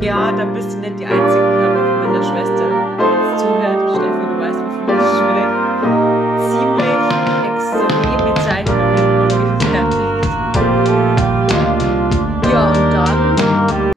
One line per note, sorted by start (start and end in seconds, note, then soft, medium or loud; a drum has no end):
0.00 0.12 A#1 medium
0.00 0.12 A#2 medium
0.00 0.14 G3 medium
0.00 0.15 D4 medium
0.00 0.16 F4 medium
0.00 1.11 A#4 medium
0.14 0.82 G3 medium
0.14 0.82 D4 medium
0.14 0.83 F4 medium
0.14 0.83 C5 medium
1.09 2.01 A#2 medium
1.09 1.77 G3 medium
1.09 1.17 C#4 soft
1.09 1.70 D4 medium
1.09 1.77 F4 medium
1.09 2.02 F4 medium
1.09 2.02 G4 medium
1.09 1.78 A#4 medium
1.09 1.70 D5 loud
1.16 1.80 D4 medium
1.74 2.06 C4 medium
1.74 2.06 C5 medium
2.04 2.72 G3 medium
2.04 2.68 A#3 medium
2.04 2.11 C#4 soft
2.04 2.97 D4 medium
2.04 2.72 F4 medium
2.04 2.97 G4 medium
2.04 2.72 A#4 medium
2.04 2.68 A#4 medium
2.11 2.75 D4 medium
2.69 2.83 A#3 medium
2.69 2.83 A#4 medium
2.98 3.66 A3 medium
2.98 3.30 C4 medium
2.98 3.66 D#4 medium
2.98 3.91 D#4 medium
2.98 3.66 F4 medium
2.98 3.31 A4 medium
2.98 3.67 C5 medium
2.98 3.30 C5 loud
3.33 3.64 A3 medium
3.33 3.64 A4 medium
3.64 3.95 G3 medium
3.64 3.95 G4 medium
3.93 4.85 D3 medium
3.93 4.66 F#3 medium
3.93 4.61 A3 medium
3.93 4.86 A3 medium
3.93 4.86 C4 medium
3.93 4.61 D4 medium
3.93 4.61 F#4 medium
3.93 4.66 F#4 medium
3.93 4.61 C5 medium
4.88 5.79 G2 medium
4.88 5.55 A#3 medium
4.88 5.49 D4 medium
4.88 5.55 F4 medium
4.88 5.56 G4 medium
4.88 5.56 D5 medium
4.88 5.49 D5 loud
4.92 5.81 F4 medium
4.92 5.81 A#4 medium
5.54 5.85 C4 medium
5.54 5.85 C5 medium
5.82 6.73 A#2 medium
5.82 6.50 A#3 medium
5.82 6.46 A#3 medium
5.82 6.50 D#4 medium
5.82 6.50 G4 medium
5.82 6.46 A#4 medium
5.82 6.50 D#5 medium
5.86 6.75 D#4 medium
5.86 6.75 G4 medium
6.47 6.76 A#3 medium
6.47 6.76 A#4 medium
6.77 7.44 A#3 medium
6.77 7.45 D4 medium
6.77 7.10 D4 medium
6.77 7.45 F4 medium
6.77 7.69 F4 medium
6.77 7.41 A#4 medium
6.77 7.45 D5 medium
6.77 7.10 D5 loud
6.77 snare medium
7.10 7.41 C4 medium
7.10 7.41 C5 medium
7.10 snare medium
7.27 snare medium
7.42 7.73 A#3 medium
7.42 7.73 A#4 medium
7.72 8.39 A3 medium
7.72 8.43 C4 medium
7.72 8.39 D#4 medium
7.72 8.50 D#4 medium
7.72 8.39 F4 medium
7.72 8.50 A4 medium
7.72 7.79 A#4 medium
7.72 8.43 C5 medium
7.80 8.43 C5 medium
7.90 snare medium
8.04 mid tom medium
8.19 floor tom medium
8.36 snare medium
8.51 floor tom medium
8.65 9.57 A#1 medium
8.65 9.57 A#2 medium
8.65 9.33 G3 medium
8.65 9.33 D4 medium
8.65 9.26 D4 loud
8.65 9.33 F4 medium
8.65 9.57 F4 medium
8.65 9.57 G4 medium
8.65 9.33 A#4 medium
8.65 9.26 D5 loud
8.65 kick loud
8.65 closed hi-hat medium
8.97 closed hi-hat soft
9.30 9.61 C4 medium
9.30 9.61 C5 medium
9.30 closed hi-hat medium
9.60 9.89 D2 loud
9.60 10.51 D3 medium
9.60 10.27 A#3 medium
9.60 10.23 A#3 medium
9.60 10.27 D4 medium
9.60 10.27 F#4 medium
9.60 10.51 F#4 medium
9.60 10.23 A#4 medium
9.60 10.28 C5 medium
9.60 snare loud
9.60 closed hi-hat medium
9.91 10.21 G1 medium
9.91 closed hi-hat soft
10.23 10.52 A1 medium
10.23 10.53 A#3 medium
10.23 10.53 A#4 medium
10.23 kick medium
10.23 closed hi-hat medium
10.54 11.45 A#1 medium
10.54 11.45 A#2 medium
10.54 10.61 A3 medium
10.54 10.87 C4 medium
10.54 11.22 F4 medium
10.54 11.46 F4 medium
10.54 11.22 G4 medium
10.54 11.18 G4 medium
10.54 10.87 C5 loud
10.54 11.22 D5 medium
10.54 kick loud
10.54 closed hi-hat medium
10.61 11.25 A#3 medium
10.86 11.16 A3 medium
10.86 11.16 A4 medium
10.86 closed hi-hat soft
11.17 11.50 G3 medium
11.17 11.50 G4 medium
11.17 kick loud
11.17 closed hi-hat medium
11.48 11.78 D2 medium
11.48 12.20 F3 medium
11.48 12.15 A#3 medium
11.48 12.40 D4 medium
11.48 12.15 F4 medium
11.48 12.20 F4 medium
11.48 12.16 G4 medium
11.48 11.56 D#5 medium
11.48 snare loud
11.48 closed hi-hat medium
11.56 12.19 F5 medium
11.80 12.10 C2 medium
11.80 snare soft
11.80 closed hi-hat soft
12.12 12.41 D2 medium
12.12 kick medium
12.12 closed hi-hat medium
12.42 13.34 D#2 medium
12.42 13.34 D#3 medium
12.42 13.10 A#3 medium
12.42 13.03 D4 medium
12.42 13.10 D#4 medium
12.42 13.10 G4 medium
12.42 13.34 G4 medium
12.42 13.34 A#4 medium
12.42 13.10 C5 medium
12.42 13.03 D5 loud
12.42 kick loud
12.42 closed hi-hat medium
12.75 closed hi-hat soft
13.06 13.37 C4 medium
13.06 13.37 C5 medium
13.06 closed hi-hat medium
13.37 13.66 G2 medium
13.37 13.93 A#3 medium
13.37 13.70 A#3 medium
13.37 13.93 D#4 medium
13.37 13.93 G4 medium
13.37 13.93 A#4 medium
13.37 13.70 A#4 medium
13.37 snare loud
13.37 closed hi-hat medium
13.68 13.93 D2 medium
13.68 13.93 G3 medium
13.68 13.93 G4 medium
13.68 closed hi-hat soft